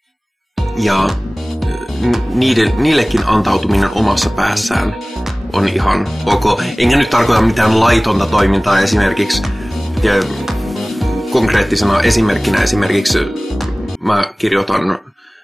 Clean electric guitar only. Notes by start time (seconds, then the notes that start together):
0.57 B3 F#4 A#4
1.50 muted clean electric guitar stroke
1.62 B3 F#4 A#4
2.02 B3 F#4 A#4
2.67 B3 F#4 A#4
3.59 muted clean electric guitar stroke
3.71 B3 F#4 A#4
4.11 B3 F#4 A#4
4.75 B3 D#4 A#4
5.68 muted clean electric guitar stroke
5.80 B3 D#4 A#4
6.20 B3 D#4 A#4
6.84 B3 D#4 A#4
7.76 muted clean electric guitar stroke
7.88 B3 D#4 G#4
8.28 B3 D#4 A#4
8.92 B3 F#4 A#4
9.85 muted clean electric guitar stroke
9.97 B3 F#4 B4
10.37 B3 F#4 A#4
11.01 B3 F#4 A#4
11.94 muted clean electric guitar stroke
12.05 B3 F#4 A#4
12.46 B3 F#4 A#4
12.58 F#5
12.84 D#5
13.10 B3 D#4 A#4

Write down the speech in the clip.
Ja niiden, niillekin antautuminen omassa päässään on ihan ok. Enkä nyt tarkoita mitään laitonta toimintaa esimerkiksi. Ja konkreettisena esimerkkinä esimerkiksi mä kirjoitan